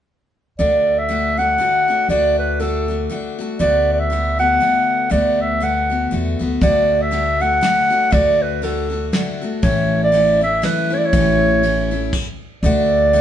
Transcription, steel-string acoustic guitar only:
0.59 D3 A3 D4 F#4
1.09 D3 A3 D4 F#4
1.37 A3 D4 F#4
1.58 D3 A3 D4 F#4
1.88 A3 D4 F#4
2.09 D3 A3 D4 F#4
2.60 D3 A3 D4 F#4
2.88 A3 D4 F#4
3.10 D3 A3 D4 F#4
3.39 A3 D4 F#4
3.59 D3 A3 B3 F#4
4.10 D3 A3 B3 F#4
4.39 A3 B3 F#4
4.60 D3 A3 B3 F#4
5.10 D3 A3 B3 F#4
5.60 D3 A3 B3 F#4
5.90 A3 B3 F#4
6.11 D3 A3 B3 F#4
6.39 A3 B3 F#4
6.61 D3 A3 D4 F#4
7.11 D3 A3 D4 F#4
7.40 A3 D4 F#4
7.61 D3 A3 D4 F#4
7.90 A3 D4 F#4
8.11 D3 A3 D4 F#4
8.62 D3 A3 D4 F#4
8.90 A3 D4 F#4
9.13 D3 A3 D4 F#4
9.42 A3 D4 F#4
9.63 A2 E3 A3 C#4 E4
10.12 E3 A3 C#4 E4
10.41 A3 C#4 E4
10.62 E3 A3 C#4 E4
10.90 A3 C#4 E4
11.13 A2 E3 A3 C#4 E4
11.63 E3 A3 C#4 E4
11.91 A3 C#4 E4
12.64 D3 A3 D4 F#4
13.13 D3 A3 D4 F#4

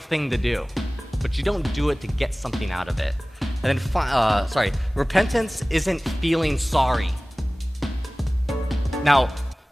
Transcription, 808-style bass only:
0.33 F#1
1.13 F#1
1.43 F#1
1.80 A1
2.09 F#1
2.90 F#1
3.64 F#2
3.85 E1
4.66 E1
4.96 E1
5.33 G1
5.62 E1
6.43 E1
6.73 B1
7.39 B1
8.19 B1
8.49 B1
8.85 D2
9.15 B1

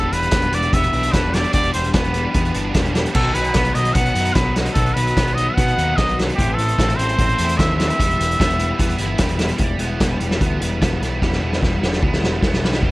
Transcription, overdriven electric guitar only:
Already playing: G3 B3 D4
0.33 B3
0.53 G3
0.73 B3
0.93 D4
1.14 G3
1.35 G3
1.54 G3
1.94 B3
2.14 G3
2.35 B3
2.54 D4
2.74 G3
2.94 G3
3.15 F#3
3.54 B3
3.75 F#3
3.95 B3
4.15 D#4
4.35 F#3
4.55 F#3
4.76 F#3
5.17 B3
5.37 F#3
5.57 B3
5.76 D#4
5.97 F#3
6.18 F#3
6.38 E3
6.79 C4
6.98 E3
7.18 C4
7.38 E4
7.58 E3
7.78 E3
7.98 G3
8.38 B3
8.58 G3
8.78 B3
8.98 E4
9.18 G3
9.38 G3
9.59 G3
9.79 B3
10.00 G3
10.20 G3
10.41 B3
10.60 G3
10.80 B3
11.01 G3
11.21 G3
11.41 B3
11.62 G3
11.83 G3
12.02 B3
12.23 G3
12.43 B3
12.63 G3
12.82 G3 B3 E4 G4

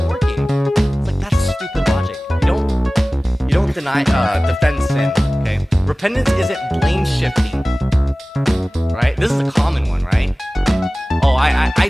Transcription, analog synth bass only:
Already playing: E2
0.37 C#2
0.49 C#3
0.77 C#2
1.04 F#1
1.32 F#1
1.75 F#1
1.87 F#2
2.30 E2
2.42 C#2
2.69 B1
3.12 C#2
3.24 B1
3.40 C2
3.52 C#2
3.94 C#3
4.07 F#2
4.34 E2
4.78 C#2
4.90 C#3
5.17 C#2
5.45 F#1
5.72 F#1
6.15 F#1
6.27 F#2
6.71 E2
6.83 C#2
7.10 B1
7.53 C#2
7.65 B1
7.81 C2
7.92 C#2
8.36 C#3
8.47 F#2
8.75 E2
9.18 C#2
9.30 C#3
9.57 C#2
9.85 F#1
10.12 F#1
10.56 F#1
10.68 F#2
11.10 E2
11.23 C#2
11.50 B1

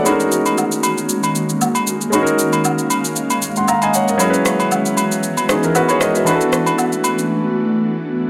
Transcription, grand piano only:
Already playing: A4 D5
0.03 G#3 C#4 D#4
0.08 F#4 A#4
2.10 G#3 C#4 D#4
2.15 F#4 G#4
2.23 A#4
3.57 F#5 C6
3.69 F5 A#5
3.83 D#5 G#5
3.95 C#5 F#5
4.09 A#4 D#5
4.18 F#3 C#4 E4
4.22 G#4 A#4
4.30 B4
5.50 D#4 G#4
5.64 E4 A#4
5.76 F#4 B4
5.90 G#4 C#5
6.02 A#4 D#5
6.16 B4 E5
6.25 E3 D4 F#4
6.29 G#4 B4
6.35 A4

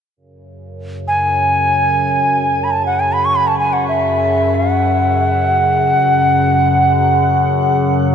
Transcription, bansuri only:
1.08 G#5
2.64 B5
2.71 A5
2.86 F#5
3.00 G#5
3.12 B5
3.25 C#6
3.36 B5
3.47 A5
3.59 G#5
3.73 F#5
3.88 E5
4.55 F#5

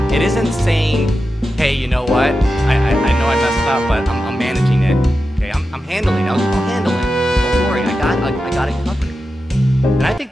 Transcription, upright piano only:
0.10 G#3 A#3 C#4 F4 A#4
0.92 G3 B3 C#4 F#4 A4
2.07 G#3 C4 D#4 G4 C5
2.90 G#3 C4 D#4 G4 D5
4.89 F#3 C4 D4 E4 B4
7.53 G3 B3 D4 F#4 B4
8.02 G#3 C4 C#4 F4 A#4
9.83 G#3 C4 D#4 G4 C5

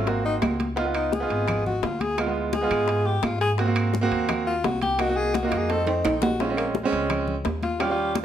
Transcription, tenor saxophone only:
0.08 A#3
0.26 D#4
0.96 D#4
1.13 G#4
1.66 F#4
1.84 F4
2.01 G#4
2.36 E4
2.54 G#4
3.06 G4
3.24 F4
3.41 G#4
4.47 F4
4.65 F#4
4.82 G4
5.00 F#4
5.17 G#4
5.35 F#4
5.47 F4
5.58 G#4
5.70 A4
5.87 C4
6.05 D#4
6.23 F#4
6.41 F4
6.57 A#3
7.63 F4
7.80 G4

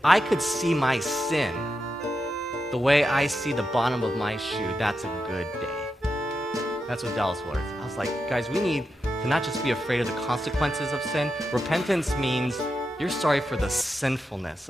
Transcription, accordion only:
0.05 A4
0.81 A#4
1.04 A4
1.53 F4
1.78 F4
2.00 C5
3.01 D5
3.31 C5
3.55 A#4
4.02 G4
4.30 G4
4.50 A4
4.81 A#4
5.03 A4
5.29 D5
5.52 C#5
6.02 A4
6.80 A#4
7.04 A4
7.54 G4
7.80 G4
8.02 D5
9.05 A4
9.80 A#4
10.04 A4
10.55 D5
12.10 A4
12.50 B4
12.59 A4
12.98 A4
13.10 D5
13.47 C#5
13.58 B4

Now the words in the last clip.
I could see my sin the way I see the bottom of my shoe, that's a good day. That's what Dallas Willard. I was like, guys, we need to not just be afraid of the consequences of sin. Repentance means you're sorry for the sinfulness